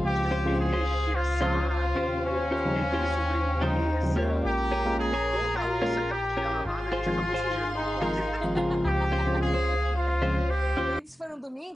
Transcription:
<<
  \new Staff \with { instrumentName = "String section" } { \time 4/4 \key des \lydian \tempo 4 = 109 << { f''2.~ f''8 g''8~ | g''1 | bes''1 | <f'' c'''>1 |
f''2.~ f''8 g''8 | } \\ { c''1~ | c''1 | bes'1 | aes'1 |
c''2.~ c''8 f''8 | } >> }
  \new Staff \with { instrumentName = "Clean electric guitar" } { \time 4/4 \key des \lydian r8 <des' f' c''>8 r16 <des' f' c''>16 r4 <des' f' c''>8 r8 <des' f' g' c''>8~ | <des' f' g' c''>16 r16 <des' f' g' bes'>8 r16 <des' f' g' c''>16 r4 <des' f' g' c''>8 r8 <des' f' g' des''>8 | r8 <des' aes' bes'>8 r16 <des' aes' des''>16 r4 <des' aes' bes'>8 r8 <des' aes' bes'>8 | r8 <f' aes' c''>8 r16 <f' aes' c''>16 r4 <f' aes' bes'>8 r8 <f' aes' bes'>8 |
r8 <des' f' c''>8 r16 <des' f' c''>16 r4 <des' f' c''>8 r8 <des' f' g' c''>8 | }
  \new Staff \with { instrumentName = "Trumpet section" } { \time 4/4 \key des \lydian g'4 aes'4 f'4 f'4 | des'2~ des'8 ees'4 r8 | g'4 aes'4 f'4 g'4 | f'2 ees'8 ees'4 r8 |
g'4 aes'4 f'4 g'4 | }
  \new Staff \with { instrumentName = "Tine electric piano" } { \clef bass \time 4/4 \key des \lydian <des f aes c' f'>8. <des f aes c' f'>8 r4 r16 <des f aes c' f'>16 r4 r16 | r8. <des f g c' ees'>16 r4. <des f g c' ees'>16 r8 <des f g c' ees'>16 <aes bes des' f' bes'>8~ | <aes bes des' f' bes'>8. <aes bes des' f' bes'>8 r4 r16 <aes bes des' f' bes'>16 r4 r16 | r8. <ees f aes c' f'>16 r4. <ees f aes c' f'>16 r8 <ees f aes c' f'>16 <des f aes c' f'>8~ |
<des f aes c' f'>8. <des f aes c' f'>8 r4 r16 <des f aes c' f'>16 r4 r16 | }
  \new Staff \with { instrumentName = "Analog synth bass" } { \clef bass \time 4/4 \key des \lydian des,2.~ des,8 ees,8~ | ees,1 | bes,,1 | aes,,1 |
des,2.~ des,8 ees,8 | }
>>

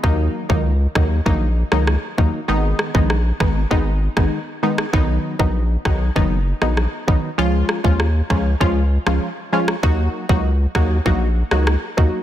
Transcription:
<<
  \new Staff \with { instrumentName = "Synth stab" } { \time 4/4 \key ees \minor \tempo 4 = 98 <ees ges bes ees'>8. <ees ges bes ees'>16 r8 <ees ges bes ees'>16 r16 <ees ges bes ees'>16 r8 <ees ges bes ees'>16 r8 <ees ges bes ees'>16 r16 | <ees aes ces' ees'>8. <ees aes ces' ees'>16 r8 <ees aes ces' ees'>16 r16 <ees aes ces' ees'>16 r8 <ees aes ces' ees'>16 r8 <ees aes ces' ees'>16 r16 | <dis fis b dis'>8. <dis fis b dis'>16 r8 <dis fis b dis'>16 r16 <dis fis b dis'>16 r8 <dis fis b dis'>16 r8 <dis fis b dis'>16 r16 | <f aes des' f'>8. <f aes des' f'>16 r8 <f aes des' f'>16 r16 <f aes des' f'>16 r8 <f aes des' f'>16 r8 <f aes des' f'>16 r16 |
<ges bes ees' ges'>8. <ges bes ees' ges'>16 r8 <ges bes ees' ges'>16 r16 <ges bes ees' ges'>16 r8 <ges bes ees' ges'>16 r8 <ges bes ees' ges'>16 r16 | }
  \new Staff \with { instrumentName = "Sub bass" } { \clef bass \time 4/4 \key ees \minor ees,8 r16 des,8. ees,8 bes,,8. des,8 r16 ees,16 r16 | aes,,8 r16 bes,,8. aes,,8 aes,,8. aes,,16 r4 | b,,8 r16 bes,,8. b,,8 fis,,8. bes,,8 r16 b,,16 r16 | des,8 r16 ees,8. des,8 des,8. des,16 r4 |
ees,8 r16 des,8. ees,8 bes,,8. des,8 r16 ees,16 r16 | }
  \new DrumStaff \with { instrumentName = "Drums" } \drummode { \time 4/4 bd8. bd16 r8 <bd ss>8 bd8. ss16 ss8 bd8 | r8 ss16 bd16 ss8 <bd ss>8 bd8. <bd ss>16 r8. ss16 | bd8. bd16 r8 <bd ss>8 bd8. ss16 ss8 bd8 | r8 ss16 bd16 ss8 <bd ss>8 bd8. ss16 r8. ss16 |
bd8. bd16 r8 <bd ss>8 bd8. ss16 ss8 bd8 | }
>>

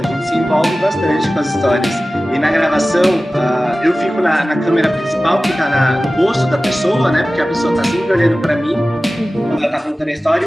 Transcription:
<<
  \new Staff \with { instrumentName = "Analog synth lead" } { \time 4/4 \key g \minor \tempo 4 = 100 f''4 a''4 g''4 f''4 | d''4. d''8 f''4. r8 | ees''4 g''4 f''4 ees''4 | bes'4. c''8 d''4. r8 | }
  \new Staff \with { instrumentName = "Analog polysynth" } { \time 4/4 \key g \minor r8 <bes d' f' g'>8 r8 <bes d' f' g'>8 r8 <bes d' f' g'>8 r8 <bes d' f' g'>8 | r8 <a d' f' a'>8 r8 <a d' f' g'>8 r8 <a d' f' a'>8 r8 <a d' f' a'>8 | r8 <c' ees' g' c''>8 r8 <c' ees' g' c''>8 r8 <c' ees' g' c''>8 r8 <c' ees' g' c''>8 | r8 <bes d' f' bes'>8 r8 <bes d' f' bes'>8 r8 <bes d' f' bes'>8 r8 <bes d' f' bes'>8 | }
  \new Staff \with { instrumentName = "Synth arpeggio sound" } { \time 4/4 \key g \minor d''16 f'16 bes16 g16 d16 d''16 f'16 bes16 g16 r16 d''16 f'16 bes16 g16 d16 d''16 | d''16 f'16 a16 f16 d16 d''16 f'16 a16 f16 r16 d''16 f'16 a16 f16 d16 d''16 | ees''16 g'16 c'16 g16 ees16 ees''16 g'16 c'16 g16 r16 ees''16 g'16 c'16 g16 ees16 ees''16 | d''16 f'16 bes16 f16 d16 d''16 f'16 bes16 f16 r16 d''16 f'16 bes16 f16 d16 d''16 | }
  \new Staff \with { instrumentName = "Analog synth bass" } { \clef bass \time 4/4 \key g \minor g,,16 r16 g,,16 r16 g,,16 r16 g,16 r16 g,,16 r16 g,16 r16 g,,16 r16 g,16 r16 | d,16 r16 d,16 r16 d,16 r16 d16 r2 r16 | c,16 r16 c,16 r16 c,16 r16 c16 r16 c,16 r16 c16 r16 c,16 r16 c16 r16 | bes,,16 r16 bes,,16 r16 bes,,16 r16 bes,16 r16 bes,,16 r16 bes,16 r16 bes,,16 r16 f,,16 r16 | }
  \new DrumStaff \with { instrumentName = "Drums" } \drummode { \time 4/4 bd4 sn4 bd4 sn4 | r4 sn4 r4 r4 | bd4 sn4 bd4 sn4 | r4 sn4 bd4 sn4 | }
>>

